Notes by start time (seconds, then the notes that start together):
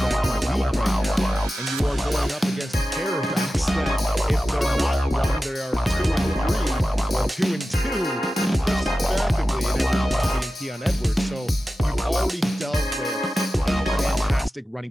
Already playing: D#5
0.10 G#1, closed hi-hat
0.24 C4 F4 G#4 A#4, kick, tambourine
0.42 C2, closed hi-hat, tambourine
0.55 tambourine, reverse cymbal
0.73 G#1, closed hi-hat, tambourine
0.86 snare, tambourine
1.04 closed hi-hat, tambourine
1.17 G#1, snare, tambourine
1.35 tambourine
1.49 tambourine
1.66 closed hi-hat, tambourine
1.79 A#1, kick, tambourine, crash
1.98 snare, closed hi-hat, tambourine
2.12 tambourine
2.29 closed hi-hat, tambourine
2.42 snare, tambourine
2.60 closed hi-hat, tambourine
2.73 C#4 D#4 G#4 C5, kick, tambourine
2.92 closed hi-hat, tambourine
3.06 tambourine
3.23 snare, tambourine
3.30 snare
3.36 C#4 D#4 G#4 C5, snare, tambourine
3.46 snare
3.55 C#2, kick, closed hi-hat, tambourine
3.67 D#5, snare, tambourine
3.86 G#1 C#4 D#4 G#4 C#5 D#5, snare, tambourine
3.98 tambourine
4.17 closed hi-hat, tambourine
4.30 A#1, kick, tambourine
4.49 snare, closed hi-hat, tambourine
4.61 C#5, tambourine
4.79 C#2, closed hi-hat, tambourine
4.93 tambourine
5.11 A#1, tambourine
5.24 C#4 D#4 G#4 C5, kick, tambourine
5.42 closed hi-hat, tambourine
5.55 tambourine
5.73 A#1, tambourine
5.86 D#2 C#4 D#4 G#4 C5 D#5, kick, snare, tambourine
6.04 D#5, kick, closed hi-hat, tambourine
6.17 snare, tambourine
6.35 G#1, tambourine
6.49 kick, tambourine
6.67 closed hi-hat, tambourine
6.80 G#1, kick, tambourine
6.98 snare, closed hi-hat, tambourine
7.11 tambourine
7.29 closed hi-hat, tambourine
7.42 snare, tambourine
7.61 closed hi-hat, tambourine
7.74 C4 F4 G#4 A#4, kick, tambourine
7.92 tambourine
8.04 tambourine
8.23 snare, tambourine
8.36 C4 F4 G#4 A#4, snare, tambourine
8.39 snare
8.41 snare
8.44 snare
8.47 snare
8.49 snare
8.52 C2, kick, snare, closed hi-hat, tambourine
8.67 D#5, snare, tambourine
8.86 F1 C4 F4 G#4 C5 D#5, snare, tambourine
9.00 tambourine
9.17 closed hi-hat, tambourine
9.30 G#1, kick, tambourine
9.48 snare, closed hi-hat, tambourine
9.61 tambourine
9.79 C2 D#5, closed hi-hat, tambourine
9.93 snare, tambourine
10.10 G#1, closed hi-hat, tambourine
10.14 closed hi-hat
10.20 C4 F4 G#4 A#4, kick, closed hi-hat, tambourine
10.24 closed hi-hat
10.30 closed hi-hat
10.34 closed hi-hat
10.42 closed hi-hat, tambourine
10.55 tambourine
10.74 tambourine
10.86 kick, snare, tambourine
11.04 kick, closed hi-hat, tambourine
11.17 snare, tambourine
11.36 tambourine
11.48 kick, tambourine
11.67 closed hi-hat, tambourine
11.80 A#1, kick, tambourine
11.98 snare, closed hi-hat, tambourine
12.12 tambourine
12.30 closed hi-hat, tambourine
12.43 snare, tambourine
12.61 closed hi-hat, tambourine
12.74 C#4 D#4 G#4 C5, kick, tambourine
12.92 closed hi-hat, tambourine
13.05 tambourine
13.23 snare, tambourine
13.36 C#4 D#4 G#4 C5, snare, tambourine
13.54 C#2, kick, closed hi-hat
13.68 D#5, snare, tambourine
13.85 G#1 C#4 D#4 G#4 C#5 D#5, snare, tambourine
13.92 snare
13.99 snare, tambourine
14.08 snare
14.17 closed hi-hat, tambourine
14.30 A#1, kick, tambourine
14.39 closed hi-hat